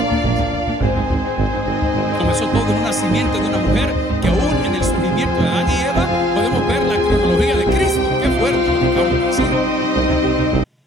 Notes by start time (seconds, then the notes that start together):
Already playing: F3 A#3 D4 F4 A#4 D5 F5
0.10 A#2 A#3 D4, taiko low
0.24 A#1 A#2 A#3, taiko
0.39 A#2 A#3 D4, taiko low
0.53 taiko low
0.67 A#2 A#3 D4, taiko low
0.80 G#1 G#2 D#3 C4 D#4 G#4 C5 G#5, taiko
0.96 G#2 C4 D#4, taiko low
1.10 G#1 G#2 C4 G#4, taiko low
1.25 G#2 C4 D#4
1.37 G#1 G#2 C4 C5, taiko
1.53 G#2 C4 D#4
1.66 G#1 G#2 C4 D#4 G#4 D#5
1.82 G#2 C4 D#4, taiko low
1.94 G#1 G#2 C4
2.11 G#2 C4 D#4
2.23 G#1 G#2 C4 G#4, taiko low
2.53 G#1 G#2 C4, taiko
2.68 G#2 C4 D#4
2.96 G#2 C4 D#4
3.10 G#1 G#2 C4
3.25 G#2 C4 D#4, taiko low
3.38 G#1 G#2 C4 G#4
3.52 G#2 C4 D#4, taiko low
3.66 G#1 G#2 C4, taiko
3.80 G#2 C4 D#4, taiko low
3.96 taiko low
4.09 G#2 C4 D#4, taiko low
4.20 F1 F2 F3 C4 D4 F4 G#4 C5 G#5
4.24 F1 D5, taiko
4.38 F2 C4 F4, taiko low
4.52 F1 F2 C4 G#4, taiko low
4.66 F2 C4 F4
4.79 F1 F2 C4 C5, taiko
4.93 F2 C4 F4
5.08 F1 F2 C4 G#4
5.22 F2 C4 F4, taiko low
5.37 F1 F2 C4
5.51 F2 C4 F4
5.66 F1 F2 C4 G#4, taiko low
5.94 F1 F2 C4 F4 F5, taiko
6.09 F2 C4 F4
6.38 F2 C4 F4
6.52 F1 F2 C4 G#4 G#5
6.67 F2 C4 F4, taiko low
6.81 F1 F2 C4 G#4
6.96 F2 C4 F4, taiko low
7.09 F1 F2 C4, taiko
7.23 F2 C4 F4, taiko low
7.38 taiko low
7.53 F2 C4 F4, taiko low
7.66 C2 C3 G3 C4 D#4 G4 C5 G5, taiko
7.80 C3 C4 D#4, taiko low
7.95 C2 C3 C4 G4, taiko low
8.09 C3 C4 D#4
8.23 C2 C3 C4 F4 F5, taiko
8.37 C3 C4 D#4
8.51 C2 C3 C4 G4
8.66 C3 C4 D#4, taiko low
8.80 C2 C3 C4
8.95 C3 C4 D#4
9.10 C2 C3 C4 G4, taiko low
9.37 C2 C3 C4 D#4 D#5, taiko
9.52 C3 C4 D#4
9.80 C3 C4 D#4
9.95 C2 C3 C4
10.08 C3 C4 D#4, taiko low
10.23 C2 C3 C4 G4
10.38 C3 C4 D#4, taiko low
10.52 C2 C3 C4, taiko